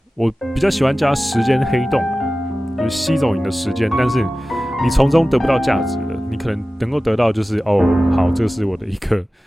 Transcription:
0.41 F2 C5
0.73 G#3
1.02 A#3 G#5
1.32 G#3 G5
1.64 G3 F5
1.92 G#3 G5
2.20 F2 F5
2.50 G3
2.78 C4 D#4 D#5
3.07 F2 C#5
3.37 F3
3.65 A#3 F4
3.91 C#2 C#6
4.21 F3
4.50 B3 F4 B5
4.72 C6
4.79 C2 A#5
5.11 G3
5.40 C4 E4 G5
5.70 F2 G#3 C4
5.74 F4 F5
7.79 F1 C2 F3 G#3 C4 F4

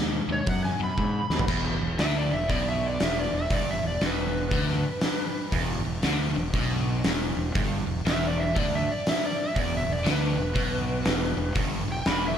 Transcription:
Already playing: D#2 B2 G#3
0.28 D#2 B2 G#3
0.32 C#5
0.47 F#2 B2 F#3 F#5, kick, open hi-hat
0.64 G#5, snare
0.80 F#2 B2 F#3 B5
0.98 G#2 B2 G#3, kick
1.30 D#2 B2 G#3, snare
1.39 floor tom
1.48 E1 E2, kick, crash
1.81 E1 E2
1.98 D2 D3 E5, snare, open hi-hat
2.17 D5
2.31 E1 E2 E5
2.49 B1 B2 D5, kick, open hi-hat
2.68 E5
2.88 D5
3.00 E1 E2 E5, snare, open hi-hat
3.20 D5
3.33 E1 E2
3.37 E5
3.50 G1 G2 D5, kick, open hi-hat
3.71 E5
3.83 E1 E2
3.87 D5
4.01 E1 E2, snare, open hi-hat
4.06 B4
4.51 D2 D3, kick, open hi-hat
4.68 snare
5.01 snare, open hi-hat
5.52 E1 E2, kick, open hi-hat
5.85 E1 E2
6.03 D2 D3, snare, open hi-hat
6.36 E1 E2
6.54 B1 B2, kick, open hi-hat
7.04 E1 E2, snare, open hi-hat
7.37 E1 E2
7.55 G1 G2, kick, open hi-hat
7.87 E1 E2
8.05 E1 E2, snare, open hi-hat
8.09 E5
8.27 D5
8.39 E5
8.55 D2 D3 D5, kick, open hi-hat
8.75 E5
8.91 D5
9.07 E5, snare, open hi-hat
9.25 D5
9.44 E5
9.56 E1 E2 D5, kick, open hi-hat
9.77 E5
9.87 E1 E2
9.92 D5
10.04 D2 D3, snare, open hi-hat
10.10 B4
10.36 E1 E2
10.55 B1 B2, kick, open hi-hat
11.05 E1 E2, snare, open hi-hat
11.37 E1 E2
11.55 G1 G2, kick, open hi-hat
11.88 E1 E2
11.92 G5
12.06 E1 E2 B5, snare, open hi-hat
12.28 E5

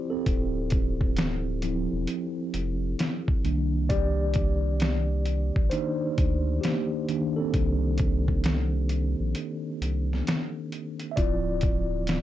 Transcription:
Already playing: C4 E4 G4 C5
0.10 C4 A4
0.26 D1, kick, closed hi-hat
0.70 kick, closed hi-hat
1.01 kick
1.17 snare, closed hi-hat
1.62 F3 C4 E4, closed hi-hat
1.92 E1
2.07 closed hi-hat
2.54 F1, closed hi-hat
2.99 snare, closed hi-hat
3.28 kick
3.44 C2 D#3 A#3 D4, closed hi-hat
3.89 G4 D5, kick, closed hi-hat
4.34 kick, closed hi-hat
4.80 snare, closed hi-hat
5.25 closed hi-hat
5.56 A#1, kick
5.70 D#3 A#3 D4 D#4 C5, closed hi-hat
6.18 D2, kick, closed hi-hat
6.61 A#3 G4, snare, closed hi-hat
7.08 D#3 A#3 D4, closed hi-hat
7.36 C4 A4
7.54 C2, kick, closed hi-hat
7.98 kick, closed hi-hat
8.28 kick
8.44 snare, closed hi-hat
8.89 closed hi-hat
9.20 A#1
9.35 closed hi-hat
9.81 C2, closed hi-hat
10.13 snare
10.27 snare, closed hi-hat
10.72 closed hi-hat
10.99 closed hi-hat
11.12 E5
11.16 D1 F3 C4 E4 F4 D5, kick, closed hi-hat
11.61 kick, closed hi-hat
12.07 snare, closed hi-hat

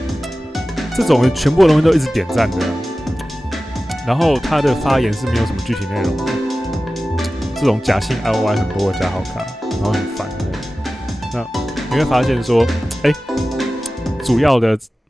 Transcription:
Already playing: C4 E4 G4 B4 A5
0.00 C2
0.09 kick, open hi-hat
0.23 E5, closed hi-hat
0.32 closed hi-hat
0.55 F#5, kick, open hi-hat
0.69 A1, cross-stick, closed hi-hat
0.78 snare, closed hi-hat
0.92 F#5
1.01 C4 E4 F#4 A4, open hi-hat
1.15 C4 E4 F#4 A4, open hi-hat
1.23 D1 D5, kick, closed hi-hat
1.37 cross-stick
1.46 open hi-hat
1.60 A1 D5
1.69 snare, closed hi-hat
1.83 F#1, kick
1.92 cross-stick, open hi-hat
2.06 C5
2.15 closed hi-hat
2.29 C4 E4 F#4 A4, cross-stick
2.38 D1, kick, open hi-hat
2.52 C4 E4 F#4 A4, closed hi-hat
2.61 D5, snare, closed hi-hat
2.84 open hi-hat
2.98 G1, closed hi-hat
3.07 kick, closed hi-hat
3.21 cross-stick
3.30 open hi-hat
3.44 D2
3.53 E5, snare, closed hi-hat
3.67 B1
3.75 kick, open hi-hat
3.90 F#5, kick, closed hi-hat
3.98 closed hi-hat
4.21 G5, kick, open hi-hat
4.35 G1, cross-stick, closed hi-hat
4.44 snare, closed hi-hat
4.58 A5
4.67 B3 D4 F#4 A4, open hi-hat
4.81 B3 D4 F#4 A4, open hi-hat
4.90 A1 C5, kick, closed hi-hat
5.04 cross-stick
5.13 open hi-hat
5.27 E2 C5
5.36 snare, closed hi-hat
5.50 C2, kick
5.59 cross-stick, open hi-hat
5.72 B4
5.82 closed hi-hat
5.96 C4 E4 G4 B4, cross-stick
6.04 A1, kick, open hi-hat
6.18 C4 E4 G4 B4, closed hi-hat
6.27 C5, snare, closed hi-hat
6.50 open hi-hat
6.64 A1, closed hi-hat
6.73 kick, closed hi-hat
6.87 cross-stick
6.96 open hi-hat
7.10 E2
7.19 D5, snare, closed hi-hat
7.33 C2
7.42 kick, open hi-hat
7.56 E5, closed hi-hat
7.65 closed hi-hat
7.88 F#5, kick, open hi-hat
8.02 A1, cross-stick, closed hi-hat
8.11 snare, closed hi-hat
8.25 F#5
8.33 C4 E4 F#4 A4, open hi-hat
8.47 C4 E4 F#4 A4, open hi-hat
8.56 D1 F#5, kick, closed hi-hat
8.70 cross-stick
8.79 open hi-hat
8.93 A1 F#5
9.02 snare, closed hi-hat
9.16 F#1, kick
9.25 open hi-hat
9.40 E5
9.48 closed hi-hat
9.62 C4 E4 F#4 A4, cross-stick
9.71 D1, kick, open hi-hat
9.85 C4 E4 F#4 A4, closed hi-hat
9.94 F#5, snare, closed hi-hat
10.17 open hi-hat
10.31 G1, closed hi-hat
10.40 kick, closed hi-hat
10.54 cross-stick, snare
10.63 open hi-hat
10.77 D2
10.85 G5, snare, closed hi-hat
11.00 B1
11.08 kick, cross-stick, open hi-hat
11.22 A5, kick, closed hi-hat
11.31 closed hi-hat
11.54 B3 D4 F#4 A4 B5, kick, open hi-hat
11.68 G1, cross-stick, closed hi-hat
11.77 snare, closed hi-hat
11.91 B3 D4 F#4 A4 B5
12.00 B3 D4 F#4 A4, open hi-hat
12.14 open hi-hat
12.23 A1 C5 A5, kick, closed hi-hat
12.37 cross-stick
12.46 open hi-hat
12.60 E2 C5
12.69 snare, closed hi-hat
12.83 C2, kick
12.92 cross-stick, open hi-hat
13.06 B4
13.14 closed hi-hat
13.29 C4 E4 G4 B4, cross-stick
13.37 A1, kick, open hi-hat
13.51 C4 E4 G4 B4, closed hi-hat
13.60 C5, snare, closed hi-hat
13.83 open hi-hat
13.97 A1, closed hi-hat
14.06 kick, closed hi-hat
14.20 cross-stick
14.29 open hi-hat
14.43 E2

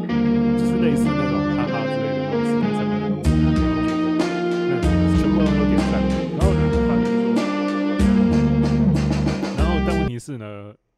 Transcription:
0.09 D#2 D3 G3 A#3 C4 F4 A#4
1.05 D4 D5
1.66 D3 G#3 C4 F4 C5
2.31 A#3 A#4
2.62 G#3 G#4
3.24 D#2 F3 A#3 D#4 G4 D#5, kick, ride, shaker
3.56 A#1, kick, ride
3.88 ride
4.19 F4 F5, snare, ride, shaker
4.51 snare, ride
4.82 F2 D#3 F3 A#3 D#4 G#4 D#5, kick, ride, shaker
5.14 C2, kick, ride
5.39 D#4 D#5
5.46 D4 D5, ride
5.78 C4 C5, snare, ride, shaker
6.10 snare, ride
6.40 D#2 G3 A#3 C4 F4 A#4, kick, ride, shaker
6.73 A#1, kick, ride
7.05 ride
7.36 D4 D5, snare, ride, shaker
7.68 ride
7.98 G2 G3 A#3 C4 F4 A#4, kick, ride, shaker
8.30 D2, snare, shaker
8.63 snare, shaker
8.95 snare, shaker
9.11 snare
9.26 snare
9.43 snare
9.58 C2 F3 A#3 D#4 G4, kick, closed hi-hat, shaker
9.90 closed hi-hat

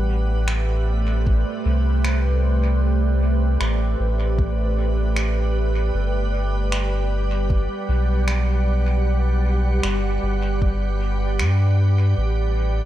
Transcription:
Already playing: A1 A3 G4 B4 D5 F#5
0.08 C5
0.48 finger snap
1.27 kick
1.65 C2
2.05 finger snap
3.61 A1, finger snap
4.00 A1
4.39 kick
5.16 finger snap
5.94 G1 G3
6.72 finger snap
6.94 F#5
7.50 kick
7.89 B1
8.28 finger snap
9.83 G1, finger snap
10.23 G1
10.62 kick
11.39 G2, finger snap
12.18 A1 A3

